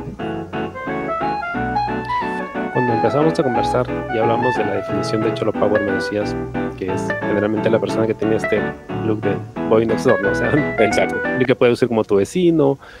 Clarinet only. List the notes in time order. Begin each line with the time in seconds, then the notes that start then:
0.75 C5
0.89 C#5
1.08 E5
1.22 G#5
1.42 F5
1.56 F#5
1.75 G#5
1.89 A5
2.09 B5
2.22 A5
2.40 C#5
2.56 F#5
2.75 A5
2.90 G#5
3.09 E5
3.22 D5
3.42 F#5
3.55 G#5
3.75 B4
3.90 D5
4.09 F#5
4.22 G#5
4.42 A5
4.57 F#5
4.75 E5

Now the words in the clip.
¿no? Cuando empezamos a conversar y hablamos de la definición de Cholo Power, me decías que es generalmente la persona que tiene este look de boy next door, ¿no? O sea, Exacto. el que puede ser como tu vecino,